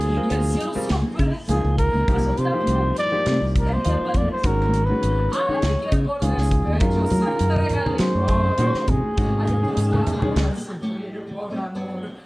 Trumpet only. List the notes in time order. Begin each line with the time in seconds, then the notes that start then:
Already playing: G#4
1.49 G#4
1.78 A#4
2.39 C5
2.99 D5
3.59 A#4
3.73 C5
4.17 D5
4.32 C5
4.46 A#4
4.85 B4
5.34 C#5
6.21 G#4
6.79 A#4
8.00 C5
8.89 G#4